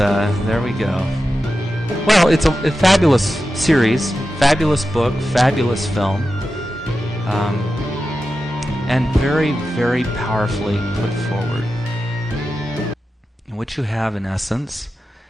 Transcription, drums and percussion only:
0.07 snare loud
0.07 ride medium
0.53 kick loud
0.53 ride medium
0.99 ride medium
1.44 kick loud
1.44 ride medium
1.88 snare loud
1.88 ride medium
2.33 ride medium
2.79 kick loud
2.79 ride loud
3.25 kick loud
3.25 ride medium
3.70 snare loud
3.70 ride loud
4.16 ride medium
4.60 ride medium
5.06 kick loud
5.06 ride medium
5.49 snare loud
5.49 ride medium
5.95 ride medium
6.41 kick loud
6.41 ride medium
6.86 kick loud
6.86 ride medium
7.31 snare loud
7.31 ride medium
7.77 kick loud
7.77 ride medium
8.22 ride loud
8.67 kick medium
8.67 ride medium
9.13 snare loud
9.13 ride medium
9.59 ride medium
10.04 kick loud
10.04 ride medium
10.50 kick loud
10.50 ride medium
10.96 snare loud
10.96 ride medium
11.41 ride medium
11.86 ride medium
12.30 kick loud
12.30 ride medium
12.76 snare loud
12.76 ride loud

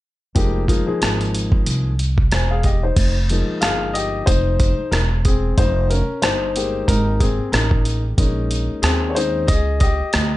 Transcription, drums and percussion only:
0.36 kick loud
0.36 closed hi-hat medium
0.68 kick medium
0.68 closed hi-hat medium
1.02 cross-stick loud
1.02 closed hi-hat medium
1.21 closed hi-hat soft
1.35 closed hi-hat medium
1.52 kick medium
1.66 closed hi-hat medium
1.99 closed hi-hat medium
2.18 kick medium
2.32 cross-stick loud
2.32 closed hi-hat medium
2.64 kick medium
2.64 closed hi-hat medium
2.97 kick loud
2.97 closed hi-hat medium
2.97 crash medium
3.29 closed hi-hat medium
3.62 cross-stick loud
3.62 closed hi-hat medium
3.95 closed hi-hat medium
4.27 kick medium
4.27 closed hi-hat loud
4.60 kick medium
4.60 closed hi-hat medium
4.92 cross-stick loud
4.92 closed hi-hat medium
5.25 kick medium
5.25 closed hi-hat medium
5.58 kick loud
5.58 closed hi-hat medium
5.91 closed hi-hat medium
6.22 cross-stick loud
6.22 closed hi-hat medium
6.56 closed hi-hat medium
6.88 kick medium
6.88 closed hi-hat medium
7.21 kick medium
7.21 closed hi-hat medium
7.53 cross-stick medium
7.53 closed hi-hat medium
7.71 kick medium
7.85 closed hi-hat medium
8.18 kick loud
8.18 closed hi-hat medium
8.51 closed hi-hat medium
8.83 cross-stick loud
8.83 closed hi-hat medium
9.16 closed hi-hat medium
9.48 kick medium
9.48 closed hi-hat medium
9.80 kick medium
9.80 closed hi-hat medium
10.13 cross-stick loud
10.13 closed hi-hat medium

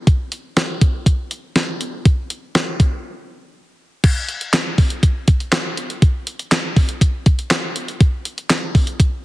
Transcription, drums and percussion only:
0.07 kick loud
0.07 closed hi-hat medium
0.32 closed hi-hat medium
0.57 snare loud
0.57 closed hi-hat medium
0.81 kick medium
0.81 closed hi-hat medium
1.06 kick medium
1.06 closed hi-hat medium
1.31 closed hi-hat medium
1.56 snare loud
1.56 closed hi-hat medium
1.81 closed hi-hat medium
2.05 kick loud
2.05 closed hi-hat medium
2.30 closed hi-hat medium
2.55 snare loud
2.55 closed hi-hat medium
2.80 kick medium
2.80 closed hi-hat medium
4.04 kick loud
4.04 closed hi-hat medium
4.04 crash loud
4.29 closed hi-hat medium
4.41 closed hi-hat medium
4.53 snare loud
4.53 clap medium
4.53 closed hi-hat medium
4.78 kick medium
4.78 open hi-hat medium
4.90 closed hi-hat medium
5.03 kick medium
5.03 closed hi-hat medium
5.28 kick loud
5.28 closed hi-hat medium
5.40 closed hi-hat soft
5.52 snare loud
5.52 clap medium
5.52 closed hi-hat medium
5.77 closed hi-hat medium
5.90 closed hi-hat medium
6.02 kick loud
6.02 closed hi-hat medium
6.27 closed hi-hat medium
6.39 closed hi-hat medium
6.52 snare loud
6.52 clap medium
6.52 closed hi-hat medium
6.76 kick loud
6.76 open hi-hat medium
6.89 closed hi-hat medium
7.01 kick medium
7.01 closed hi-hat medium
7.26 kick loud
7.26 closed hi-hat medium
7.39 closed hi-hat soft
7.51 snare loud
7.51 clap loud
7.51 closed hi-hat medium
7.76 closed hi-hat medium
7.88 closed hi-hat medium
8.01 kick loud
8.01 closed hi-hat medium
8.25 closed hi-hat medium
8.38 closed hi-hat medium
8.50 snare loud
8.50 clap medium
8.50 closed hi-hat medium
8.75 kick loud
8.75 open hi-hat medium
8.87 closed hi-hat medium
9.00 kick medium
9.00 closed hi-hat medium

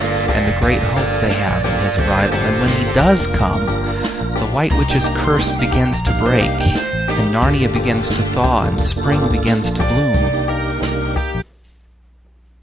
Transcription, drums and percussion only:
0.29 kick medium
0.29 closed hi-hat medium
0.62 kick medium
0.62 closed hi-hat medium
0.81 closed hi-hat soft
0.97 snare soft
0.97 closed hi-hat medium
1.15 closed hi-hat soft
1.30 snare loud
1.30 closed hi-hat medium
1.64 open hi-hat medium
1.98 kick loud
1.98 closed hi-hat medium
2.33 closed hi-hat medium
2.67 snare loud
2.67 closed hi-hat medium
3.01 kick medium
3.01 closed hi-hat medium
3.19 closed hi-hat soft
3.35 kick medium
3.35 closed hi-hat medium
3.69 closed hi-hat medium
4.03 snare loud
4.03 closed hi-hat medium
4.22 closed hi-hat soft
4.37 open hi-hat medium
4.71 kick loud
4.71 closed hi-hat medium
5.05 closed hi-hat medium
5.38 snare loud
5.38 closed hi-hat medium
5.73 kick medium
5.73 closed hi-hat medium
6.06 kick medium
6.06 closed hi-hat medium
6.26 closed hi-hat soft
6.41 closed hi-hat medium
6.59 closed hi-hat soft
6.74 snare loud
6.74 closed hi-hat medium
7.08 snare soft
7.08 open hi-hat medium
7.42 kick loud
7.42 closed hi-hat medium
7.76 closed hi-hat medium
8.10 snare loud
8.10 closed hi-hat medium
8.44 kick medium
8.44 closed hi-hat medium
8.63 closed hi-hat soft
8.78 kick medium
8.78 closed hi-hat medium
9.12 closed hi-hat medium
9.31 kick medium
9.46 snare loud
9.46 closed hi-hat medium
9.65 closed hi-hat soft
9.80 kick medium
9.80 open hi-hat medium
10.14 kick loud
10.14 closed hi-hat medium
10.48 closed hi-hat medium
10.82 snare loud
10.82 closed hi-hat medium
11.16 kick medium
11.16 closed hi-hat medium

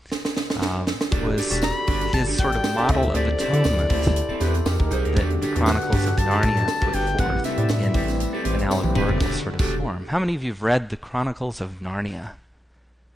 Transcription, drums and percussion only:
0.12 snare medium
0.25 snare medium
0.36 snare medium
0.50 snare medium
0.62 snare medium
0.87 snare medium
1.01 snare medium
1.12 kick medium
1.12 closed hi-hat medium
1.12 tambourine soft
1.37 snare soft
1.37 closed hi-hat medium
1.37 tambourine soft
1.51 closed hi-hat soft
1.51 tambourine soft
1.62 snare medium
1.62 tambourine medium
1.87 kick medium
1.87 open hi-hat medium
1.87 tambourine soft
2.01 closed hi-hat medium
2.01 tambourine soft
2.13 kick medium
2.13 closed hi-hat medium
2.13 tambourine soft
2.38 kick medium
2.38 closed hi-hat medium
2.38 tambourine soft
2.52 closed hi-hat soft
2.52 tambourine soft
2.64 snare medium
2.64 tambourine medium
2.78 closed hi-hat soft
2.89 kick medium
2.89 closed hi-hat medium
2.89 tambourine soft
3.02 closed hi-hat soft
3.15 closed hi-hat medium
3.15 tambourine soft
3.40 snare soft
3.40 closed hi-hat medium
3.40 tambourine soft
3.53 closed hi-hat medium
3.64 snare medium
3.64 tambourine medium
3.78 closed hi-hat soft
3.90 kick medium
3.90 open hi-hat medium
3.90 tambourine soft
4.04 snare soft
4.04 closed hi-hat medium
4.04 tambourine soft
4.16 closed hi-hat medium
4.16 tambourine soft
4.29 tambourine soft
4.40 snare soft
4.40 closed hi-hat medium
4.40 tambourine soft
4.54 closed hi-hat soft
4.54 tambourine soft
4.66 snare medium
4.66 tambourine medium
4.80 kick medium
4.91 closed hi-hat medium
4.91 tambourine soft
5.05 closed hi-hat soft
5.16 kick medium
5.16 closed hi-hat medium
5.16 tambourine soft
5.30 closed hi-hat soft
5.42 closed hi-hat medium
5.42 tambourine soft
5.56 closed hi-hat medium
5.56 tambourine soft
5.66 snare medium
5.66 tambourine medium
5.81 closed hi-hat soft
5.92 kick medium
5.92 open hi-hat medium
5.92 tambourine soft
6.06 snare soft
6.06 closed hi-hat soft
6.18 kick medium
6.18 closed hi-hat medium
6.18 tambourine soft
6.31 closed hi-hat soft
6.31 tambourine soft
6.43 kick medium
6.43 closed hi-hat medium
6.43 tambourine soft
6.57 closed hi-hat soft
6.68 snare medium
6.68 tambourine medium
6.82 kick medium
6.82 closed hi-hat soft
6.93 closed hi-hat medium
6.93 tambourine soft
7.07 closed hi-hat soft
7.18 kick medium
7.18 closed hi-hat medium
7.18 tambourine soft
7.44 snare soft
7.44 closed hi-hat medium
7.44 tambourine soft
7.57 closed hi-hat medium
7.69 snare loud
7.69 tambourine medium
7.83 closed hi-hat soft
7.94 kick medium
7.94 open hi-hat medium
7.94 tambourine medium
8.08 snare soft
8.08 closed hi-hat medium
8.08 tambourine soft
8.20 closed hi-hat medium
8.20 tambourine soft
8.34 tambourine soft
8.45 closed hi-hat medium
8.45 tambourine soft
8.59 closed hi-hat soft
8.70 snare soft
8.70 tambourine medium
8.84 high tom medium
8.95 mid tom medium
8.95 tambourine soft
9.09 floor tom medium
9.21 kick medium
9.21 snare medium
9.21 tambourine medium
9.59 kick medium
9.59 crash medium
9.59 tambourine medium

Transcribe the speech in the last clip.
um, was his sort of model of atonement that the Chronicles of Narnia put forth in an allegorical sort of form. How many of you have read the Chronicles of Narnia?